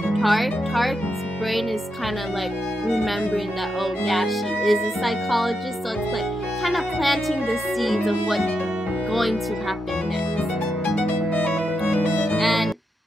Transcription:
<<
  \new Staff \with { instrumentName = "Violin" } { \time 2/4 \key b \major \tempo 4 = 123 cis''16 b'16 e''8 dis''16 cis''16 b'8 | ais'4. r16 cis''16 | dis''16 e''16 fis''8 gis''8. fis''16 | fis''16 e''16 dis''8 cis''8. r16 |
e''16 fis''16 gis''8 dis''8. e''16 | fis''4. r16 cis''16 | dis''16 e''16 fis''8 gis''8. fis''16 | fis''16 e''16 dis''8 cis''8. b'16 |
cis''16 dis''16 e''8 fis''16 dis''16 cis''8 | b'4. r8 | \key e \major cis''16 b'16 e''8 dis''16 fis''16 a''8 | gis''16 fis''16 e''8 dis''16 cis''16 b'8 |
cis''16 b'16 e''8 dis''8 cis''8 | }
  \new Staff \with { instrumentName = "Cello" } { \time 2/4 \key b \major e2 | cis4. r8 | dis'2~ | dis'4 fis'4 |
gis'4 b'4 | ais'4. r8 | gis'4 fis'4 | dis'4 cis'4 |
e'4 fis'4 | dis'4 dis'16 e'16 fis'8 | \key e \major e4 dis4 | e2 |
e4 e4 | }
  \new Staff \with { instrumentName = "Grand piano" } { \time 2/4 \key b \major <gis, gis dis' b'>4 <e, gis cis' cis''>4 | fis,4 <fis cis' cis''>4 | b,,8 fis8 b'8 dis'8 | ais,,8 fis8 cis''8 cis'8 |
gis,8 b8 b'8 e'8 | fis,8 cis'8 ais'8 fis'8 | b,,8 dis'8 b'8 fis'8 | ais,,8 cis'8 cis''8 fis'8 |
gis,8 <e' gis'>8 fis,8 <e' ais'>8 | b,,8 fis8 b'8 dis'8 | \key e \major e,16 gis16 b'16 gis'16 fis,16 b16 b'16 dis'16 | gis,16 b16 b'16 e'16 e''16 b''16 e''16 b'16 |
gis,16 d'16 b'16 d''16 a,16 cis'16 a'16 cis''16 | }
>>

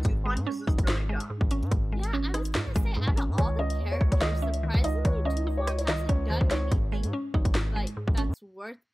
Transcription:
<<
  \new Staff \with { instrumentName = "Grand piano" } { \time 4/4 \key gis \phrygian \tempo 4 = 144 r1 | r1 | cis''8 dis''8. cis''8 cis''16 dis''8 e''4 dis''8 | cis''8 dis''8. cis''8 cis''16 dis''8 cis''8 bis'8 cis''8 |
r1 | }
  \new Staff \with { instrumentName = "Synth pluck" } { \clef bass \time 4/4 \key gis \phrygian gis,8 gis8 cis'8 dis'8 gis,8 gis8 gis,8 cis'8 | gis,8 gis8 cis'8 dis'8 gis,8 gis8 gis,8 cis'8 | dis8 cis'4 cis''8 dis8 cis'8 dis8 dis'8 | dis8 cis'8 dis'8 dis''8 dis8 cis'8 dis8 dis'8 |
gis,8 gis8 cis'8 dis'8 gis,8 gis8 gis,8 cis'8 | }
  \new Staff \with { instrumentName = "808-style bass" } { \clef bass \time 4/4 \key gis \phrygian gis,,8. gis,16 r8 gis,,16 gis,,4 r8 gis,,8 gis,16 | gis,,2 gis,16 gis,,16 gis,,8 gis,16 gis,,8 gis,16 | cis,4 e,8 cis,16 cis,4. cis,8. | cis,2 bis,,16 cis,16 cis,8 dis,16 cis,8. |
gis,,8. gis,16 r8 gis,,16 gis,,4 r8 gis,,8 gis,16 | }
  \new DrumStaff \with { instrumentName = "Drums" } \drummode { \time 4/4 <hh bd>8. hh16 r8 bd16 <hh bd>16 <hh sn>8. hh16 r16 bd16 hh8 | <hh bd>8. hh16 r8 <hh ss>16 hh16 <hh sn>8 <hh bd>8 r16 bd16 hh8 | <hh bd>8. hh16 r8 bd16 <hh bd>16 <hh sn>8. hh16 r16 bd16 hh8 | <hh bd>8. hh16 r8 <hh ss>16 hh16 <hh sn>8 <hh bd>8 r16 bd16 <hh sn>8 |
<hh bd>8. hh16 r8 bd16 <hh bd>16 <hh sn>8. hh16 r16 bd16 hh8 | }
>>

